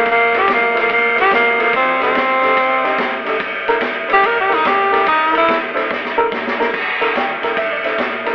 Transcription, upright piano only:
0.34 0.41 B3 medium
0.34 0.41 E4 medium
0.34 0.41 F4 medium
0.34 0.42 A4 medium
0.74 0.82 B3 medium
0.74 0.82 E4 medium
0.74 0.82 F4 medium
0.74 0.82 A4 medium
1.15 1.23 B3 medium
1.15 1.23 E4 medium
1.15 1.24 F4 medium
1.15 1.24 A4 medium
1.57 1.65 B3 medium
1.57 1.65 E4 medium
1.57 1.65 F4 medium
1.57 1.66 A4 medium
2.00 2.07 D4 medium
2.00 2.07 D#4 medium
2.00 2.07 G4 medium
2.00 2.08 A4 medium
2.41 2.49 D4 medium
2.41 2.49 D#4 medium
2.41 2.49 G4 medium
2.41 2.49 A4 medium
2.84 2.91 D4 medium
2.84 2.91 D#4 medium
2.84 2.91 G4 medium
2.84 2.91 C5 medium
3.25 3.32 D4 medium
3.25 3.33 D#4 medium
3.25 3.33 G4 medium
3.25 3.33 A4 medium
3.68 3.74 D4 loud
3.68 3.74 E4 medium
3.68 3.75 A4 medium
3.68 3.75 A#4 loud
4.08 4.15 D4 medium
4.08 4.15 E4 medium
4.08 4.16 A4 medium
4.08 4.16 C5 medium
4.49 4.57 D4 medium
4.49 4.57 E4 medium
4.49 4.57 A4 medium
4.49 4.57 A#4 medium
4.91 4.99 D4 medium
4.91 4.99 E4 medium
4.91 4.99 A4 medium
4.91 4.99 A#4 medium
5.31 5.40 D4 medium
5.31 5.40 E4 medium
5.31 5.40 A4 medium
5.31 5.40 A#4 medium
5.74 5.82 D4 loud
5.74 5.82 E4 medium
5.74 5.82 A4 medium
5.74 5.83 C5 loud
6.17 6.24 D4 medium
6.17 6.25 E4 medium
6.17 6.25 A4 medium
6.17 6.25 A#4 loud
6.59 6.66 D4 medium
6.59 6.66 E4 medium
6.59 6.66 A4 medium
6.59 6.67 A#4 loud
7.00 7.08 D4 medium
7.00 7.08 E4 medium
7.00 7.08 A4 medium
7.00 7.08 A#4 medium
7.13 7.16 F#5 medium
7.13 7.57 G5 loud
7.42 7.49 D4 medium
7.42 7.50 E4 medium
7.42 7.50 A4 medium
7.42 7.50 A#4 medium
7.58 7.71 E5 loud
7.72 7.85 D5 medium
7.84 7.91 D4 medium
7.84 7.92 E4 medium
7.84 7.92 A4 medium
7.84 7.92 C5 medium
7.84 8.35 E5 medium
8.25 8.33 D4 medium
8.25 8.33 E4 medium
8.25 8.33 A4 medium
8.25 8.34 A#4 medium

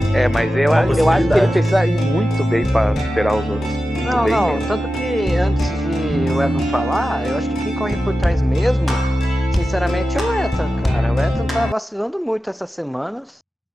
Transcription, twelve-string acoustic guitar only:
0.00 0.32 A2 medium
0.00 0.66 C4 medium
0.00 1.31 E4 medium
0.00 0.99 A4 medium
0.34 2.97 A2 medium
0.67 1.98 C4 medium
0.99 1.64 A4 medium
1.32 3.03 E4 medium
1.65 2.30 A4 medium
1.98 2.64 C4 medium
2.31 3.61 A4 medium
2.65 3.29 C4 soft
2.96 5.58 D3 medium
3.30 4.60 C4 medium
3.62 4.27 A4 medium
3.95 6.57 F4 medium
4.27 4.93 A4 medium
4.60 5.26 C4 medium
4.94 6.26 A4 medium
5.27 5.92 C4 medium
5.59 8.22 D3 medium
5.92 7.24 C4 soft
6.27 6.92 A4 medium
6.59 8.29 F4 medium
6.92 7.55 A4 medium
7.25 7.89 C4 medium
7.56 8.87 A4 medium
7.89 8.55 C4 medium
8.55 9.86 C4 medium
8.88 9.53 A4 medium
9.21 11.72 E4 medium
9.54 10.18 A4 medium
9.87 10.51 C4 medium
10.19 11.49 A4 medium
10.52 11.16 C4 soft
10.85 11.72 C3 medium
11.17 11.72 C4 medium
11.50 11.72 A4 medium

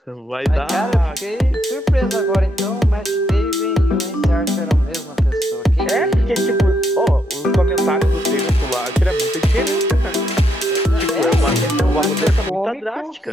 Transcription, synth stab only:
0.46 0.67 G3 medium
0.46 0.67 B3 medium
0.46 0.67 E4 medium
0.46 0.67 G4 medium
0.69 0.84 G3 medium
0.69 0.84 B3 medium
0.69 0.84 E4 medium
0.69 0.84 G4 medium
2.01 2.08 G3 medium
2.01 2.08 B3 medium
2.01 2.08 E4 medium
2.01 2.08 G4 loud
2.35 2.56 G3 medium
2.35 2.56 B3 medium
2.35 2.56 E4 medium
2.35 2.56 G4 medium
2.58 2.73 G3 medium
2.58 2.73 B3 medium
2.58 2.73 E4 medium
2.58 2.73 G4 medium
3.90 3.97 G3 medium
3.90 3.97 B3 medium
3.90 3.97 E4 medium
3.90 3.97 G4 medium
4.24 4.45 G3 medium
4.24 4.45 B3 medium
4.24 4.45 E4 medium
4.24 4.45 G4 medium
4.47 4.62 G3 medium
4.47 4.62 B3 medium
4.47 4.62 E4 medium
4.47 4.62 G4 medium
5.79 5.86 G3 medium
5.79 5.86 B3 medium
5.79 5.86 E4 medium
5.79 5.86 G4 medium
6.13 6.34 G3 medium
6.13 6.34 B3 medium
6.13 6.34 E4 medium
6.13 6.34 G4 medium
6.36 6.51 G3 medium
6.36 6.51 B3 medium
6.36 6.51 E4 medium
6.36 6.51 G4 medium
7.45 7.51 G3 medium
7.45 7.51 B3 medium
7.45 7.51 E4 medium
7.45 7.51 G4 loud
7.78 7.88 G3 medium
7.78 7.88 B3 medium
7.78 7.88 E4 medium
7.78 7.88 G4 loud
8.02 8.23 G3 medium
8.02 8.23 B3 medium
8.02 8.23 E4 medium
8.02 8.23 G4 medium
8.25 8.40 G3 medium
8.25 8.40 B3 medium
8.25 8.40 E4 medium
8.25 8.40 G4 medium
9.57 9.64 G3 medium
9.57 9.64 B3 medium
9.57 9.64 E4 medium
9.57 9.64 G4 loud
9.91 10.12 G3 medium
9.91 10.12 B3 medium
9.91 10.12 E4 medium
9.91 10.12 G4 medium
10.14 10.29 G3 medium
10.14 10.29 B3 medium
10.14 10.29 E4 medium
10.14 10.29 G4 medium
11.46 11.53 G3 medium
11.46 11.53 B3 medium
11.46 11.53 E4 medium
11.46 11.53 G4 loud
11.79 12.01 G3 medium
11.79 12.01 B3 medium
11.79 12.01 E4 medium
11.79 12.01 G4 medium
12.03 12.18 G3 medium
12.03 12.18 B3 medium
12.03 12.18 E4 medium
12.03 12.18 G4 medium

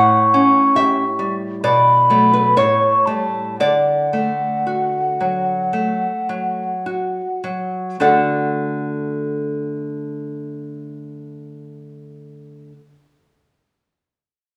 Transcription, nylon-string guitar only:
0.00 1.61 A2 medium
0.00 0.73 F#5 loud
0.34 1.03 C#4 medium
0.75 1.46 G4 soft
0.75 1.61 E5 medium
1.19 1.64 G3 medium
1.64 2.54 B2 medium
1.64 2.30 D5 medium
2.10 2.54 F#3 soft
2.10 2.54 A3 medium
2.33 2.57 B4 medium
2.57 3.56 A2 medium
2.57 3.55 C#5 medium
3.07 3.55 G3 soft
3.07 3.55 A3 soft
3.60 5.71 D3 medium
3.60 7.40 D5 medium
4.13 4.99 A3 soft
4.67 5.53 F#4 soft
5.21 6.07 F#3 soft
5.73 6.62 A3 soft
6.29 7.20 F#3 soft
6.86 7.79 F#4 soft
7.44 7.99 F#3 soft
8.00 12.72 D3 medium
8.00 12.72 A3 soft
8.00 12.72 F#4 soft
8.00 12.73 A4 soft
8.00 12.73 D5 medium
8.00 12.73 F#5 medium

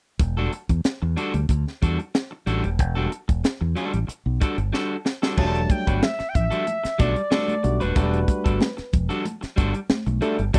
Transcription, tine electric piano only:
5.38 6.06 F#3 medium
5.38 6.06 G3 medium
5.38 6.06 A3 medium
5.38 6.06 D4 medium
7.63 7.81 G3 medium
7.63 7.81 A3 medium
7.63 7.82 D4 medium
7.63 7.82 F#4 medium
7.96 8.03 F#3 medium
7.96 8.64 A3 medium
7.96 8.64 D4 medium
7.96 8.64 F#4 medium
8.02 8.67 G3 medium
10.22 10.40 G3 medium
10.22 10.40 A3 medium
10.22 10.40 D4 medium
10.22 10.40 A4 medium
10.54 10.58 F#3 medium
10.54 10.58 G3 medium
10.54 10.58 A3 medium
10.54 10.58 D4 medium

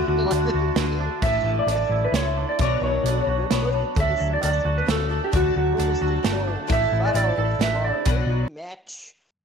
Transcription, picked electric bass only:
0.08 0.23 D2 medium
0.32 0.47 D2 medium
0.54 0.69 D2 medium
0.76 1.07 D2 medium
1.22 1.38 A1 medium
1.43 1.59 A1 medium
1.67 1.83 A1 medium
1.89 2.05 A1 medium
2.12 2.43 C#2 medium
2.59 2.75 B1 medium
2.81 2.97 B1 medium
3.04 3.19 B1 medium
3.27 3.43 B1 medium
3.51 3.82 B1 medium
3.97 4.12 D2 medium
4.20 4.35 D2 medium
4.43 4.58 D2 medium
4.65 4.80 D2 medium
4.88 5.19 D2 medium
5.34 5.49 D2 medium
5.56 5.71 D2 medium
5.79 5.94 D2 medium
6.01 6.17 D2 medium
6.24 6.55 G1 medium
6.70 6.85 A1 medium
6.92 7.08 A1 medium
7.14 7.30 A1 medium
7.38 7.53 A1 medium
7.59 7.90 A1 medium
8.06 8.22 B1 medium
8.27 8.43 B1 medium

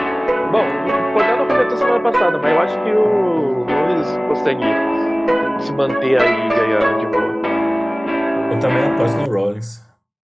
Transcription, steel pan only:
0.28 0.91 B4 medium
0.89 1.20 C#5 medium
1.19 1.51 E5 medium
1.50 1.82 D5 medium
1.81 2.13 C#5 medium
2.14 2.72 B4 medium
5.28 5.85 B4 medium
5.89 6.03 C#5 medium
6.19 6.51 E5 loud
6.50 6.79 D5 medium
6.81 7.13 C#5 medium
7.13 7.71 B4 medium

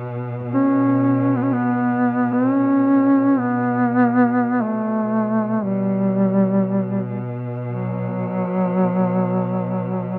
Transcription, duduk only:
0.54 1.38 C#4 medium
1.36 1.44 B3 medium
1.42 1.54 C#4 medium
1.53 2.34 B3 medium
2.33 2.52 C4 medium
2.52 3.41 C#4 medium
3.39 4.63 B3 medium
4.61 5.65 A3 medium
5.64 7.31 G3 medium
7.67 10.19 F#3 medium

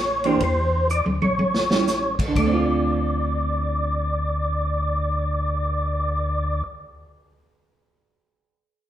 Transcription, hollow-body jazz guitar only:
0.25 0.40 E3 medium
0.25 0.40 A#3 medium
0.25 0.40 D4 medium
0.25 0.40 G4 medium
1.71 1.85 G3 medium
1.71 1.86 C#4 medium
1.71 1.87 E4 medium
2.28 6.59 D3 medium
2.38 6.69 A3 medium
2.47 6.78 C4 medium
2.53 6.85 F4 medium

